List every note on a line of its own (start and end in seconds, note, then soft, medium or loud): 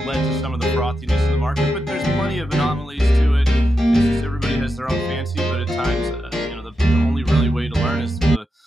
0.00 0.13 C4 soft
0.00 0.13 D#4 soft
0.00 0.12 G#4 soft
0.12 0.89 D#2 medium
0.12 0.36 D#3 medium
0.12 0.36 G3 medium
0.12 0.36 C4 medium
0.12 0.36 D#4 medium
0.12 0.36 G#4 medium
0.61 0.73 D#3 medium
0.61 0.73 G3 medium
0.61 0.73 C4 medium
0.61 0.73 D#4 medium
0.61 0.73 G#4 medium
1.07 1.84 D2 medium
1.07 1.31 D3 medium
1.07 1.31 F3 medium
1.07 1.31 C4 medium
1.07 1.31 D4 medium
1.07 1.31 G#4 medium
1.56 1.68 D3 medium
1.56 1.68 F3 medium
1.56 1.68 C4 medium
1.56 1.68 D4 medium
1.56 1.68 G#4 medium
1.87 2.03 C4 soft
1.87 2.03 D4 soft
1.87 2.03 G#4 medium
2.02 2.79 G1 medium
2.02 2.26 D3 medium
2.02 2.26 F3 medium
2.02 2.26 B3 medium
2.02 2.26 D4 medium
2.02 2.26 G4 medium
2.51 2.63 D3 medium
2.51 2.63 F3 medium
2.51 2.63 B3 medium
2.51 2.63 D4 medium
2.51 2.63 G4 medium
2.98 3.74 C2 medium
2.98 3.21 C3 medium
2.98 3.21 G3 medium
2.98 3.22 A#3 medium
2.98 3.21 D#4 medium
2.98 3.22 G4 medium
3.46 3.58 C3 medium
3.46 3.58 G3 medium
3.46 3.58 A#3 medium
3.46 3.58 D#4 medium
3.46 3.58 G4 medium
3.77 3.94 A#3 soft
3.77 3.94 D#4 soft
3.77 3.93 G4 medium
3.93 4.69 G1 medium
3.93 4.16 C3 medium
3.93 4.16 G3 medium
3.93 4.17 A#3 medium
3.93 4.17 D#4 medium
3.93 4.17 G4 medium
4.42 4.53 C3 medium
4.42 4.54 G3 medium
4.42 4.54 A#3 medium
4.42 4.54 D#4 medium
4.42 4.54 G4 medium
4.88 5.65 F2 medium
4.88 5.11 F3 medium
4.88 5.11 G#3 medium
4.88 5.12 D#4 medium
4.88 5.12 F4 medium
4.88 5.12 C5 medium
5.37 5.49 F3 medium
5.37 5.49 G#3 medium
5.37 5.49 D#4 medium
5.37 5.49 F4 medium
5.37 5.49 C5 medium
5.67 5.84 D#4 soft
5.67 5.84 F4 soft
5.67 5.83 C5 medium
5.84 6.60 A#1 medium
5.84 6.06 F3 medium
5.84 6.06 G#3 medium
5.84 6.07 D4 medium
5.84 6.07 F4 medium
5.84 6.07 A#4 medium
6.32 6.44 F3 medium
6.32 6.44 G#3 medium
6.32 6.44 D4 medium
6.32 6.44 F4 medium
6.32 6.44 A#4 medium
6.78 7.25 D#2 medium
6.78 7.02 D#3 medium
6.78 7.02 G3 medium
6.78 7.02 A#3 medium
6.78 7.02 D4 medium
6.78 7.02 G4 medium
7.25 7.72 D2 medium
7.25 7.39 D#3 medium
7.25 7.39 G3 medium
7.25 7.39 A#3 medium
7.25 7.39 D4 medium
7.25 7.39 G4 medium
7.74 8.20 F2 medium
7.74 7.97 D#3 medium
7.74 7.97 G3 medium
7.74 7.97 A#3 medium
7.74 7.97 D4 medium
7.74 7.97 G4 medium
8.21 8.37 D2 medium
8.21 8.33 D#3 medium
8.21 8.33 G3 medium
8.21 8.34 A#3 medium
8.21 8.34 D4 medium
8.21 8.34 G4 medium